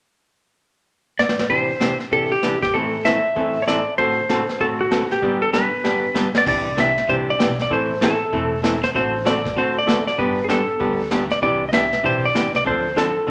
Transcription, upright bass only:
6.47 6.96 C2 medium
7.09 7.35 C2 medium
7.40 7.66 B1 medium
7.71 8.20 A1 medium
8.33 8.82 E1 medium
8.95 9.44 A1 medium
9.57 10.07 D2 medium
10.19 10.68 G1 medium
10.81 11.30 D2 medium
11.43 11.92 C2 medium
12.04 12.31 B1 medium
12.35 12.62 C2 medium
12.66 13.16 D2 medium

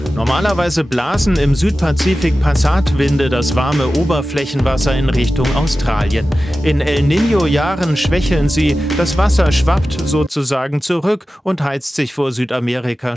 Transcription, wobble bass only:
0.00 0.69 D2 loud
1.14 1.56 F1 loud
1.58 2.21 D2 medium
2.22 2.85 C2 loud
2.87 4.15 D2 medium
4.59 5.01 F1 loud
5.03 5.44 A1 loud
5.46 6.09 F1 medium
6.11 6.31 D2 medium
6.32 7.60 D2 loud
8.05 8.46 F1 loud
8.48 9.11 D2 medium
9.13 9.76 C2 medium
9.77 10.27 D2 loud

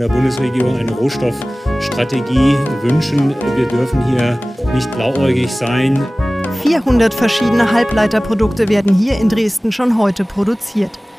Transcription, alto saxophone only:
0.09 0.40 F4 loud
0.38 0.64 G#4 medium
0.62 0.90 F4 medium
0.90 0.97 F4 medium
0.95 1.05 F#4 medium
1.04 1.45 F4 medium
1.43 1.67 G#4 medium
1.67 1.93 G#4 medium
1.93 2.19 G#4 medium
2.17 2.38 F#4 medium
2.39 2.70 G#4 loud
2.70 2.93 G#4 medium
2.92 3.22 F4 medium
3.22 3.33 D#4 medium
3.22 3.26 F4 medium
3.32 3.42 F4 medium
3.43 3.69 F4 medium
3.72 3.96 F#4 medium
3.94 4.47 F4 medium
4.67 4.96 D#4 medium
4.94 5.20 G#4 medium
5.18 5.36 F#4 medium
5.36 5.47 F#4 medium
5.45 5.98 D#4 medium
5.97 6.20 G#4 medium
6.19 6.45 F#4 medium
6.44 6.57 G#4 medium
6.55 6.66 F#4 medium
6.87 8.63 G#4 loud

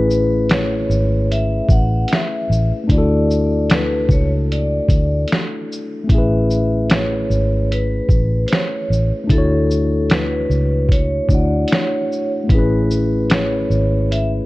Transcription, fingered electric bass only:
0.00 0.85 A1 medium
0.89 1.60 G#1 medium
1.69 2.04 A1 medium
2.50 2.70 A1 medium
2.89 4.05 D2 medium
4.09 4.79 C#2 medium
4.89 5.24 D2 medium
6.09 7.25 A1 medium
7.30 8.00 G#1 medium
8.09 8.44 A1 medium
8.90 9.11 A1 medium
9.30 10.46 D2 loud
10.50 11.20 C#2 medium
11.29 11.64 D2 medium
12.50 13.66 A1 medium
13.70 14.40 G#1 medium

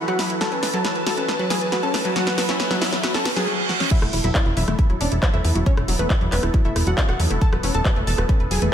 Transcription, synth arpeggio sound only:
0.08 0.16 F#3 loud
0.19 0.27 F#3 medium
0.41 0.46 F#4 medium
0.52 0.60 C#4 medium
0.73 0.82 F#3 loud
0.84 0.93 F#3 medium
1.06 1.12 F#4 medium
1.17 1.26 C#4 medium
1.39 1.48 F#3 loud
1.50 1.58 F#3 medium
1.72 1.78 F#4 medium
1.83 1.91 C#4 medium
2.05 2.13 F#3 loud
2.16 2.24 F#3 medium
2.38 2.43 F#4 medium
2.49 2.57 C#4 medium
2.70 2.79 F#3 loud
2.81 2.90 F#3 medium
3.03 3.09 F#4 medium
3.14 3.23 C#4 medium
3.36 3.45 F#3 loud
3.47 3.56 F#3 medium
3.69 3.75 F#4 medium
3.80 3.88 C#4 medium
3.91 3.94 F#3 medium
4.02 4.08 A3 medium
4.24 4.29 F#3 medium
4.35 4.43 C#4 medium
4.57 4.60 F#3 medium
4.68 4.73 A3 medium
4.90 4.95 F#3 medium
5.01 5.09 C#4 medium
5.22 5.26 F#3 medium
5.33 5.39 A3 medium
5.55 5.61 F#3 medium
5.66 5.75 C#4 medium
5.88 5.92 F#3 medium
5.99 6.05 A3 medium
6.21 6.27 F#3 medium
6.32 6.40 C#4 medium
6.54 6.57 F#3 medium
6.65 6.70 A3 medium
6.87 6.92 F#3 medium
6.98 7.06 C#4 medium
7.19 7.23 F#3 medium
7.30 7.36 A3 medium
7.52 7.58 F#3 medium
7.63 7.72 C#4 medium
7.85 7.89 F#3 medium
7.96 8.02 A3 medium
8.18 8.24 F#3 medium
8.29 8.37 C#4 medium
8.51 8.54 F#3 medium
8.62 8.67 A3 medium

